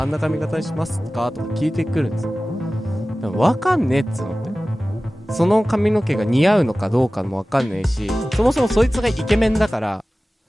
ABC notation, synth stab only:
X:1
M:4/4
L:1/16
Q:1/4=123
K:Am
V:1 name="Synth stab"
z2 [A,Ec] z8 [A,Ec] z4 | z2 [A,Ec] z8 [A,Ec] z4 | z2 [A,Ec] z8 [A,Ec] z4 | z2 [A,Ec] z12 z |
z2 [A,Ec] z8 [A,Ec] z4 |]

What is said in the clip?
あんな髪型にしますか？とか聞いてくるんですよ。だからわかんねえっつうのって。その髪の毛が似合うのかどうかもわかんないしそもそもそいつがイケメンだから